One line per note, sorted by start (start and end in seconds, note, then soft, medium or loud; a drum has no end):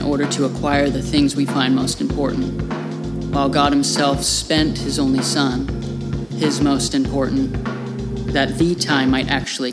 0.00 0.13 G#1 loud
0.00 0.66 C#3 medium
0.00 0.66 F#3 medium
0.00 0.67 A#3 medium
0.00 0.67 F4 medium
0.12 closed hi-hat medium
0.24 snare loud
0.24 clap medium
0.43 closed hi-hat medium
0.56 0.82 G#1 medium
0.56 closed hi-hat medium
0.72 1.29 C#3 medium
0.72 1.29 F#3 medium
0.72 1.30 A#3 medium
0.72 1.30 F4 loud
0.72 kick loud
0.72 closed hi-hat medium
0.86 1.13 A#1 loud
0.86 closed hi-hat medium
1.05 closed hi-hat medium
1.18 kick medium
1.18 closed hi-hat medium
1.33 1.90 C#3 loud
1.33 1.91 F#3 medium
1.33 1.91 A#3 medium
1.33 1.92 F4 loud
1.33 closed hi-hat medium
1.49 snare loud
1.49 clap medium
1.68 closed hi-hat medium
1.79 1.95 F#1 medium
1.79 snare soft
1.79 closed hi-hat medium
1.97 closed hi-hat soft
2.08 2.64 G#1 loud
2.08 3.66 D#3 medium
2.08 3.66 A3 medium
2.08 3.66 C4 medium
2.08 3.67 F4 loud
2.08 kick loud
2.08 closed hi-hat medium
2.29 snare soft
2.29 closed hi-hat medium
2.41 closed hi-hat medium
2.59 kick medium
2.59 closed hi-hat medium
2.71 snare loud
2.71 clap medium
2.91 closed hi-hat medium
3.03 3.30 A1 medium
3.03 closed hi-hat medium
3.21 closed hi-hat medium
3.33 3.61 F1 loud
3.33 kick medium
3.33 closed hi-hat medium
3.53 closed hi-hat medium
3.65 kick medium
3.65 closed hi-hat medium
3.81 4.22 D#3 medium
3.81 4.23 A3 medium
3.81 4.23 C4 medium
3.81 4.24 F4 loud
3.81 closed hi-hat medium
3.96 snare loud
3.96 clap medium
4.14 kick loud
4.14 closed hi-hat medium
4.27 4.43 A1 medium
4.27 closed hi-hat medium
4.45 closed hi-hat soft
4.56 5.11 G#1 loud
4.56 4.85 C#3 loud
4.56 4.86 G#3 medium
4.56 4.86 A#3 medium
4.56 4.87 F4 loud
4.56 kick loud
4.56 closed hi-hat loud
4.77 snare soft
4.77 closed hi-hat soft
4.86 5.60 C#3 medium
4.86 5.61 G#3 medium
4.86 5.61 A#3 medium
4.86 5.62 F4 loud
4.86 closed hi-hat medium
5.07 closed hi-hat medium
5.19 snare loud
5.19 clap medium
5.38 closed hi-hat medium
5.51 5.77 A#1 loud
5.51 closed hi-hat medium
5.67 6.24 C#3 medium
5.67 6.24 G#3 medium
5.67 6.25 A#3 medium
5.67 6.25 F4 loud
5.67 kick loud
5.67 closed hi-hat medium
5.82 6.08 F1 loud
5.82 closed hi-hat medium
6.00 closed hi-hat medium
6.13 kick medium
6.13 closed hi-hat medium
6.29 6.86 C#3 loud
6.29 6.86 G#3 medium
6.29 6.87 A#3 medium
6.29 6.87 F4 loud
6.29 closed hi-hat medium
6.44 snare loud
6.44 clap loud
6.61 kick loud
6.61 closed hi-hat medium
6.75 6.90 G#1 medium
6.75 closed hi-hat medium
6.92 closed hi-hat soft
7.03 7.59 G#1 loud
7.03 8.61 C3 loud
7.03 8.61 G#3 loud
7.03 8.62 A#3 medium
7.03 8.62 G4 loud
7.03 kick loud
7.03 closed hi-hat medium
7.24 closed hi-hat soft
7.36 closed hi-hat medium
7.54 kick medium
7.54 closed hi-hat medium
7.66 snare loud
7.66 clap medium
7.86 closed hi-hat medium
7.98 8.25 A#1 loud
7.98 closed hi-hat medium
8.16 closed hi-hat medium
8.28 8.55 G1 loud
8.28 kick medium
8.28 closed hi-hat medium
8.48 closed hi-hat medium
8.60 kick medium
8.60 closed hi-hat medium
8.76 9.17 C3 loud
8.76 9.18 G#3 medium
8.76 9.18 A#3 medium
8.76 9.19 G4 loud
8.76 closed hi-hat medium
8.91 snare loud
8.91 clap medium
9.09 kick loud
9.09 closed hi-hat medium
9.20 9.44 G#1 loud
9.20 9.44 C#3 loud
9.20 9.44 F#3 medium
9.20 9.44 A#3 medium
9.20 9.44 F4 loud
9.20 closed hi-hat medium
9.40 closed hi-hat soft